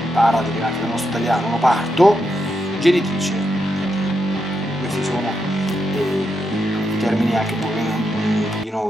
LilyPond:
\new Staff \with { instrumentName = "Distorted electric guitar" } { \clef bass \time 4/4 \key g \lydian \tempo 4 = 111 <e, b, e>8 <b, e>8 <e, b, e>8 <e, b, e>8 <e, b, e>8 <b, e>8 <e, b, e>8 <b, e>8 | <g, d g>8 <d g>8 <g, d g>8 <g, d g>8 <g, d g>8 <d g>8 <g, d g>8 <d g>8 | <g, d g>8 <d g>8 <g, d g>8 <g, d g>8 <g, d g>8 <d g>8 <g, d g>8 <d g>8 | <a, e a>8 <e a>8 <a, e a>8 <a, e a>8 <a, e a>8 <e a>8 <a, e a>8 <e a>8 | }